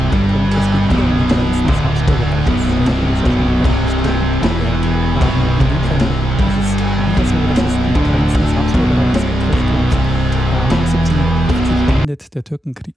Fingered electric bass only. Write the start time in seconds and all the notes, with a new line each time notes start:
0.12 G1
0.90 B0
1.68 D1
2.47 B0
2.87 C1
3.25 B0
3.64 C1
4.42 E1
5.21 B0
5.60 C1
6.39 G1
7.17 B0
7.95 D1
8.74 B0
9.13 C1
9.52 B0
9.92 C1
10.70 E1
11.49 B0
11.88 C1